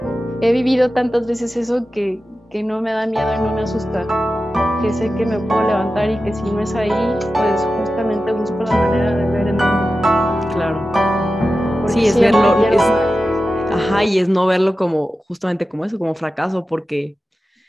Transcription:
0.01 A#1 D3 A#3 C4 G4
0.05 A#4
3.16 D2 A4 D5 F#5 A5
3.40 A2
3.65 F#3
3.88 A3
4.09 E4 E5 A5 C#6 E6
4.35 F#4
4.55 E2 D5 G5 B5 D6
4.80 B2
5.05 G3
5.26 A3
5.50 E4 C#5 F#5 A5 C#6
5.73 F#4
5.97 D2
6.20 A2
6.42 F#3
6.67 A3
6.90 C#4 B4 E5 G5 B5
7.12 F#4
7.35 C#4 A4 D5 F#5 A5
7.57 F#4
7.79 C#4
8.03 F#4
8.26 A3
8.49 F#3
8.70 E1 E2 B4 E5 G5 B5
8.93 B2
9.17 E3
9.38 G3
9.59 D4 F#5 B5 D6 F#6
9.83 F#4
10.04 E4 E5 A5 C#6 E6
10.28 G4
10.51 E4
10.72 F#4
10.94 G3 D5 G5 B5 D6
11.19 E3
11.40 E1 E2
11.64 D3
11.86 E3
12.10 A3
12.33 C#4 C#5 F#5 A5 C#6
12.57 F#4
12.78 E4 B4 E5 G5 B5
13.03 A4
13.26 E4
13.47 F#4
13.69 A3
13.91 E3

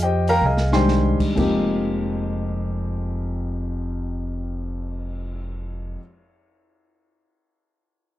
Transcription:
Already playing: F2
0.02 G4 C5 D#5 G5
0.28 A#4 F5 G5 A#5, open hi-hat
0.41 C2 G#4 G#5
0.46 D#5 F5
0.57 snare
0.72 D#3 G3 G#3 D4 C5 G5 G#5 C6, snare
0.88 snare
1.20 muted upright bass stroke, kick, crash
1.35 F1 F2 F3 G#3 A#3 D#4 G4, kick, crash
1.71 cymbal swell

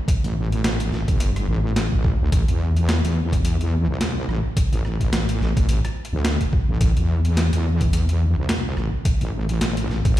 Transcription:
0.08 kick, closed hi-hat
0.24 A1, closed hi-hat
0.52 closed hi-hat
0.64 A1, snare, closed hi-hat
0.80 closed hi-hat
0.92 A1, snare
1.08 G1, kick, closed hi-hat
1.20 closed hi-hat
1.36 cross-stick, closed hi-hat
1.48 A1
1.76 snare, closed hi-hat
1.92 A1, kick
2.04 kick
2.20 D2
2.32 A1, kick, closed hi-hat
2.48 E2, closed hi-hat
2.77 closed hi-hat
2.89 snare, closed hi-hat
3.04 E2, closed hi-hat
3.32 kick, closed hi-hat
3.45 closed hi-hat
3.61 closed hi-hat
3.88 C2
4.01 snare, closed hi-hat
4.28 A1, cross-stick
4.57 kick, closed hi-hat
4.72 A1, closed hi-hat
4.85 cross-stick
5.01 kick, closed hi-hat
5.12 A1, snare, closed hi-hat
5.29 closed hi-hat
5.41 A1, snare
5.57 A1, kick, closed hi-hat
5.68 A1, closed hi-hat
5.85 cross-stick, closed hi-hat
6.05 closed hi-hat
6.13 D2
6.25 snare, closed hi-hat
6.41 kick, closed hi-hat
6.53 kick
6.69 A1
6.81 A1, kick, closed hi-hat
6.97 E2, closed hi-hat
7.25 closed hi-hat
7.37 snare, closed hi-hat
7.53 E2, closed hi-hat
7.81 kick, closed hi-hat
7.93 closed hi-hat
8.09 closed hi-hat
8.37 C2
8.49 snare, closed hi-hat
8.77 A1, cross-stick
9.05 kick, closed hi-hat
9.21 A1, closed hi-hat
9.49 closed hi-hat
9.61 A1, snare, closed hi-hat
9.77 closed hi-hat
9.89 A1, snare
10.05 G1, kick, closed hi-hat

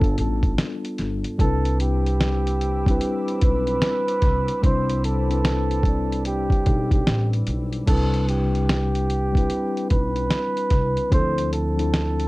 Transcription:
Already playing: G1 G3 B3 D4 F4 A4
0.02 kick, closed hi-hat
0.18 A1 A4, closed hi-hat
0.43 kick, closed hi-hat
0.58 snare, closed hi-hat
0.85 closed hi-hat
0.98 G1, snare, closed hi-hat
1.24 closed hi-hat
1.38 C2 G3 C4 D4 E4 A4 B5 D6 E6, kick, closed hi-hat
1.43 B4
1.65 closed hi-hat
1.80 G4, closed hi-hat
2.06 closed hi-hat
2.21 snare, closed hi-hat
2.47 closed hi-hat
2.61 closed hi-hat
2.86 G3 C4 D4 E4, kick, closed hi-hat
2.91 B4
3.01 closed hi-hat
3.28 closed hi-hat
3.42 B1 B4, kick, closed hi-hat
3.67 closed hi-hat
3.82 snare, closed hi-hat
4.08 closed hi-hat
4.22 C2, kick, snare, closed hi-hat
4.48 closed hi-hat
4.62 C2 G3 C4 D4 C5, kick, closed hi-hat
4.66 E4 C5
4.90 closed hi-hat
5.04 A4, closed hi-hat
5.29 G3 C4 D4 E4, closed hi-hat
5.34 B4
5.45 snare, closed hi-hat
5.71 closed hi-hat
5.83 G3 C4 D4, kick, closed hi-hat
5.88 E4 D5
6.12 closed hi-hat
6.25 G4, closed hi-hat
6.50 kick, closed hi-hat
6.66 B1, kick, closed hi-hat
6.91 G4, kick, closed hi-hat
7.07 A1, snare, closed hi-hat
7.33 closed hi-hat
7.47 B1, closed hi-hat
7.73 closed hi-hat
7.86 C2 G3 C4 D4 A4, kick, closed hi-hat, crash
7.91 E4 B4
8.14 closed hi-hat
8.28 G4, closed hi-hat
8.55 closed hi-hat
8.69 snare, closed hi-hat
8.95 closed hi-hat
9.10 closed hi-hat
9.33 G3 C4 D4, kick
9.37 E4 B4, closed hi-hat
9.50 closed hi-hat
9.77 closed hi-hat
9.90 B1 B4, kick, closed hi-hat
10.16 closed hi-hat
10.31 snare, closed hi-hat
10.57 closed hi-hat
10.70 C2, kick, snare, closed hi-hat
10.97 closed hi-hat
11.10 D2 F3 C4 D4 E4 C5, kick, closed hi-hat
11.15 A4
11.38 closed hi-hat
11.53 A4, closed hi-hat
11.76 F3 C4 D4 E4, closed hi-hat
11.81 A4
11.94 snare, closed hi-hat
12.20 closed hi-hat

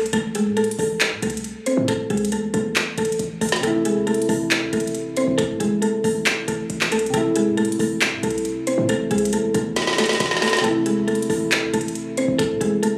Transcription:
Already playing: C2 A3 A4
0.06 closed hi-hat
0.13 A1 A3 A4, closed hi-hat
0.35 G#3 G#4, closed hi-hat
0.46 A2
0.57 A3 A4, closed hi-hat
0.64 closed hi-hat
0.71 closed hi-hat
0.79 A1 A3 A4, open hi-hat
1.00 clap, closed hi-hat
1.12 A2
1.22 C2 A3 A4, closed hi-hat
1.30 closed hi-hat
1.37 closed hi-hat
1.44 closed hi-hat
1.66 C4 C5, closed hi-hat
1.77 A2
1.88 A3 A4, kick, closed hi-hat
2.10 C2 G#3 G#4, closed hi-hat
2.17 closed hi-hat
2.25 closed hi-hat
2.32 E2 A3 A4, closed hi-hat
2.54 E2 A3 A4, closed hi-hat
2.76 clap, closed hi-hat
2.98 A1 A3 A4, closed hi-hat
3.05 closed hi-hat
3.12 closed hi-hat
3.19 A1, closed hi-hat
3.41 A1 A3 A4, closed hi-hat, open hi-hat
3.49 snare, closed hi-hat
3.56 closed hi-hat
3.60 A1 C3 A3 A4, closed hi-hat
3.67 E4
3.85 G#3 G#4, closed hi-hat
3.96 E2
4.07 A3 A4, closed hi-hat
4.14 closed hi-hat
4.22 closed hi-hat
4.29 A1 A3 A4, open hi-hat
4.51 clap, closed hi-hat
4.62 E2
4.73 A1 A3 A4, closed hi-hat
4.80 closed hi-hat
4.87 closed hi-hat
4.95 closed hi-hat
5.17 C4 C5, closed hi-hat
5.28 A1
5.38 A3 A4, kick, closed hi-hat
5.49 A2
5.60 A1 G#3 G#4, closed hi-hat
5.82 A3 A4, closed hi-hat
6.04 A1 A3 A4, open hi-hat
6.26 clap, closed hi-hat
6.48 A1 A3 A4, closed hi-hat
6.70 A1, closed hi-hat
6.81 clap
6.92 C2 A3 A4, closed hi-hat
6.99 closed hi-hat
7.06 C3, closed hi-hat
7.14 A1 A3 E4 A4, closed hi-hat
7.36 G#3 G#4, closed hi-hat
7.47 A2
7.57 A3 A4, closed hi-hat
7.65 closed hi-hat
7.72 closed hi-hat
7.79 A1 A3 A4, open hi-hat
8.01 clap, closed hi-hat
8.12 A2
8.23 C2 A3 A4, closed hi-hat
8.30 closed hi-hat
8.38 closed hi-hat
8.45 closed hi-hat
8.67 C4 C5, closed hi-hat
8.78 A2
8.89 A1 A3 A4, closed hi-hat
9.11 C2 G#3 G#4, closed hi-hat
9.18 closed hi-hat
9.25 closed hi-hat
9.33 E2 A3 A4, closed hi-hat
9.54 E2 A3 A4, closed hi-hat
9.76 snare, closed hi-hat
9.82 snare
9.87 snare
9.93 snare
9.98 A3 A4, snare, closed hi-hat
10.04 snare, closed hi-hat
10.09 snare, closed hi-hat
10.15 snare
10.20 A1, snare, closed hi-hat
10.26 snare
10.31 snare
10.37 snare
10.42 A3 A4, snare, closed hi-hat, open hi-hat
10.48 snare, closed hi-hat
10.53 snare, closed hi-hat
10.59 C3, snare
10.64 A1 A3 A4, closed hi-hat
10.68 E4
10.86 G#3 G#4, closed hi-hat
10.97 E2
11.08 A3 A4, closed hi-hat
11.15 closed hi-hat
11.22 closed hi-hat
11.30 A1 A3 A4, open hi-hat
11.52 clap, closed hi-hat
11.63 E2
11.73 A1 A3 A4, closed hi-hat
11.81 closed hi-hat
11.88 closed hi-hat
11.95 closed hi-hat
12.17 C4 C5, closed hi-hat
12.28 A1
12.38 A3 A4, kick, closed hi-hat
12.50 A2
12.61 A1 G#3 G#4, closed hi-hat
12.83 A3 A4, closed hi-hat

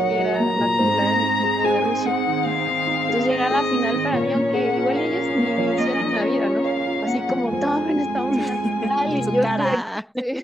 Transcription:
Already playing: A#2 F#3 A#3 D#4 F#4 A#4 C#5 D#5 F#5
0.17 F#4
0.37 A#3 A#5
0.59 A#2
0.79 G#2 C4 D#4 G#4 C5
1.02 C4
1.22 D#4
1.43 G#4
1.64 G#4 C5 G#5
1.84 G#4
2.05 C4 F#5
2.26 D#3
2.46 C4 F5
2.66 D#3
2.87 D#4
3.09 G#4
3.29 C5 D#5
3.51 G#4
3.72 C4
3.92 D#3
4.12 A#2 F3 C#4 A#4 C#5
4.34 A#3
4.53 C#4 G#4 F#5
4.74 F4
4.93 A#4 F5
5.17 F4
5.37 A#3
5.58 F3 C#5
5.78 A#3 D#5
6.00 F3
6.21 C#4 C#5
6.41 F4
6.63 A#4 C#5 F5
6.86 F4
7.07 A#3 F#5
7.29 F3
7.50 F2 G#3 C4 F4 G#4 C5 G#5
7.72 G#3
7.94 C4
8.16 F4
8.38 G#4
8.61 F4
8.83 G#3
9.06 C3
9.29 G#3
9.50 C3
9.72 C4

